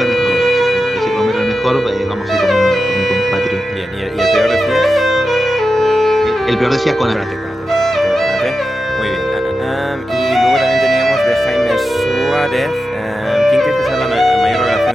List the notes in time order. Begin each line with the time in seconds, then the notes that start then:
Already playing: C2 G2 C3 B4
0.17 C3
0.80 C3
1.00 A4
1.32 B4
1.42 C2
2.03 G2
2.29 E5
2.40 D5
2.50 C5
2.66 C3
2.74 B4
3.28 C3
3.90 C2
4.19 E5
4.35 D5
4.48 E5
4.54 G2
4.61 D5
4.71 C5
4.83 D5
4.97 C5
5.16 C3
5.27 B4
5.58 A4
5.78 C3
6.36 C2 G4
7.02 G2
7.63 C3
7.68 E5
7.95 D5
8.17 E5
8.26 C3
8.39 D5
8.60 C5
8.88 C2
9.50 G2
10.09 C3 E5
10.33 F#5
10.56 E5
10.72 C3
11.17 D5
11.35 C2
11.70 C5
11.87 B4
11.96 G2
12.58 C3
13.21 C3 D5
13.60 C5
13.81 C2
13.87 E5
14.02 F#5
14.45 G2
14.53 E5
14.77 D5
14.85 E5 F#5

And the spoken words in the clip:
el mejor, Bien. voy a decir. Voy a decir Romero el mejor, eh, vamos a ir con mi, con mi compatriota. Bien, ¿y, y el peor decías? El, el peor decía con AT. Konate, Konate, vale. El peor Konate. Muy bien. Ah, ah, y luego también teníamos de Jaime Suárez. eh, ¿Quién crees que será la, ma- mayor revelación